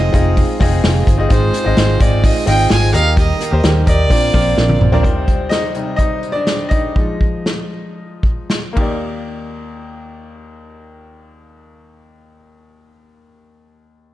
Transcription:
Already playing: steel-string acoustic guitar F3 G#3 D#4 F4 C5, upright piano C4 D#4 F4 G#4 D#5, fiddle D#5
0.13 fingered electric bass F1, upright piano C4 D#4 F4 G#4 D#5, steel-string acoustic guitar D#4 F4 C5, kick, hi-hat pedal, open hi-hat
0.36 steel-string acoustic guitar G#3 D#4 F4 C5, kick, hi-hat pedal, open hi-hat
0.60 fingered electric bass F1, upright piano C4 D#4 F4 G#4 D#5, steel-string acoustic guitar D#4 F4 C5, kick, hi-hat pedal, open hi-hat
0.84 fingered electric bass F1, steel-string acoustic guitar F3 G#3 D#4 F4 C5, snare, hi-hat pedal, open hi-hat
1.07 fingered electric bass G1, steel-string acoustic guitar D#4 F4 C5, kick, hi-hat pedal, open hi-hat
1.18 upright piano C4 D#4 F4 G#4 D#5
1.29 fingered electric bass G#1, upright piano G#2 C4 D#4 F4 G#4 D#5, steel-string acoustic guitar G#3 D#4 F4 C5, fiddle C5, kick, hi-hat pedal, open hi-hat
1.54 steel-string acoustic guitar D#4 F4 C5, hi-hat pedal, open hi-hat
1.64 fingered electric bass G#1, upright piano C4 D#4 F4 G#4 D#5
1.77 fingered electric bass G#1, steel-string acoustic guitar G#3 D#4 F4 C5, snare, hi-hat pedal, open hi-hat
2.00 fingered electric bass G#1, upright piano C4 D#4 F4 G#4 D#5, steel-string acoustic guitar D#4 F4 C5, fiddle D5, kick, hi-hat pedal, open hi-hat
2.23 steel-string acoustic guitar G#3 D#4 F4 C5, fiddle D#5, kick, hi-hat pedal, open hi-hat
2.46 fingered electric bass G#1, upright piano C4 D#4 F4 G#4 D#5, steel-string acoustic guitar D#4 F4 C5, fiddle G5, hi-hat pedal, open hi-hat
2.70 fingered electric bass G#1, steel-string acoustic guitar G#3 D#4 F4 C5, fiddle G#5, snare, hi-hat pedal, open hi-hat
2.93 fingered electric bass D#2, upright piano D#3 G4 A#4 D#5, steel-string acoustic guitar A#3 G4 A#4, fiddle F5, hi-hat pedal, open hi-hat
3.17 steel-string acoustic guitar D#3 G3 A#3 G4 A#4, fiddle D#5, kick, hi-hat pedal, open hi-hat
3.40 steel-string acoustic guitar A#3 G4 A#4, hi-hat pedal, open hi-hat
3.51 fingered electric bass D#2, upright piano G4 A#4 C5
3.63 fingered electric bass D#2, steel-string acoustic guitar D#3 G3 A#3 G4 A#4, snare, hi-hat pedal, open hi-hat
3.86 fingered electric bass D#2, steel-string acoustic guitar A#3 G4 A#4, upright piano G4 A#4 D#5, fiddle D5, kick, hi-hat pedal, open hi-hat
4.09 fingered electric bass A#1, upright piano A#2 C4 D4 F4 A#4 D5, steel-string acoustic guitar F3 C4 D4 A#4, kick, hi-hat pedal, open hi-hat
4.33 fingered electric bass A#1, steel-string acoustic guitar F3 C4 D4 A#4, upright piano C4 D4 F4 A#4 D5, kick, hi-hat pedal, open hi-hat
4.57 fingered electric bass A#1, steel-string acoustic guitar A#2 D3 F3 C4 D4 A#4, snare
4.69 high tom
4.80 fingered electric bass A#1, steel-string acoustic guitar F3 C4 D4 A#4, mid tom
4.92 upright piano C4 D4 F4 A#4 D5, floor tom
5.03 upright piano C3 G3 C4 D#4 C5, kick, closed hi-hat
5.28 kick, closed hi-hat
5.49 upright piano D#4 D#5, snare, closed hi-hat
5.75 upright piano C3 G3 D#4, closed hi-hat
5.96 upright piano D#4 D#5, kick, closed hi-hat
6.23 closed hi-hat
6.32 upright piano D4 D5
6.47 snare, closed hi-hat
6.69 upright piano D#4 D#5, kick, closed hi-hat
6.96 upright piano F3 G#3 D#4, kick
7.21 kick
7.46 snare
8.23 kick
8.50 snare
8.73 upright piano A#3 D#4, kick
8.77 upright piano D#2 G4 D5, ride

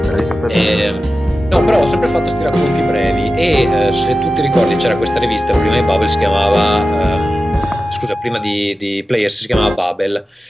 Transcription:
Already playing: fretless electric bass D#2, steel-string acoustic guitar D#3 A#3 G#4, grand piano A#3 D#4 G4 G#4, recorder A#4
0.03 steel-string acoustic guitar D#4, kick, closed hi-hat
0.53 grand piano A#3 D#4 A#4, steel-string acoustic guitar G#4, snare, closed hi-hat
1.03 fretless electric bass C#2, steel-string acoustic guitar D#4, closed hi-hat
1.28 kick
1.53 fretless electric bass G#1, steel-string acoustic guitar G#2, grand piano G#2 C4 F4 G#4, recorder G#5, kick, closed hi-hat
2.03 steel-string acoustic guitar C4, recorder F5, closed hi-hat
2.52 steel-string acoustic guitar G#3, grand piano C4 F4 G#4, snare, closed hi-hat
3.02 fretless electric bass G#1, steel-string acoustic guitar G#4, kick, closed hi-hat
3.53 steel-string acoustic guitar F3, grand piano C4 F4 G4, recorder G5, kick, closed hi-hat
4.03 steel-string acoustic guitar C4, closed hi-hat
4.52 grand piano C4 F4 G#4, steel-string acoustic guitar G#4, snare, closed hi-hat
5.03 fretless electric bass C#2, steel-string acoustic guitar C4, recorder G#5, closed hi-hat
5.52 fretless electric bass D#2, steel-string acoustic guitar D#3, grand piano D#3 A#3 D#4 G#4, kick, closed hi-hat
6.04 steel-string acoustic guitar D#4, closed hi-hat
6.53 grand piano A#3 D#4 G#4, steel-string acoustic guitar A#3, snare, closed hi-hat
7.03 fretless electric bass D#2, steel-string acoustic guitar G#4, kick, closed hi-hat
7.54 kick, crash
9.52 fretless electric bass G#1, grand piano G#2 C4 F4 G#4, steel-string acoustic guitar G#2, recorder C#5, kick, crash
9.58 recorder C5

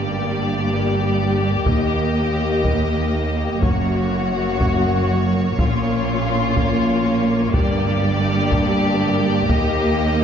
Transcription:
Already playing: double bass section G1, cello section G2, viola section A#3, french horn section A#3 G4, violin section G4 D5
1.65 double bass section D#2, cello section D#2, viola section A#3, violin section D#5, taiko
2.64 taiko
3.60 double bass section F#1, cello section F#2, french horn section A#3 F#4, violin section F#4 C#5, taiko
4.61 taiko
5.58 double bass section A#1, cello section A#2, viola section A#3, french horn section C#4, violin section F4, taiko
6.57 taiko
7.54 double bass section G1, cello section G2, french horn section A#3 D4, violin section G4 D5, taiko
8.52 taiko
9.49 double bass section D#2, cello section D#2, viola section A#3, french horn section G4, violin section D#5, taiko

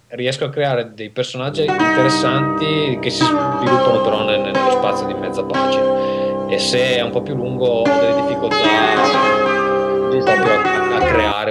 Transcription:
1.40 harmonium C2 G2
1.68 sitar F#4
1.79 sitar D#4
3.20 sitar D4
3.38 sitar C#4
3.66 sitar C4
4.54 sitar C4
4.69 sitar B3
5.54 sitar C4
6.84 sitar B3
7.85 sitar C#4
8.51 sitar G#4
8.64 sitar D#4
8.82 sitar F#4
8.96 sitar C4
9.04 sitar C#4 G#4
9.13 sitar C4 G4
9.22 sitar G#4
9.46 sitar G4
10.27 sitar F#4
10.46 sitar G#4
10.65 sitar F#4
11.01 harmonium C2 G2, sitar D#4, tabla tin, tabla ge

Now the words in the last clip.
riesco a creare dei personaggi interessanti che si sviluppano però nel, nello spazio di mezza pagina. E se è un po' più lungo ho delle difficoltà uh, proprio a, a, creare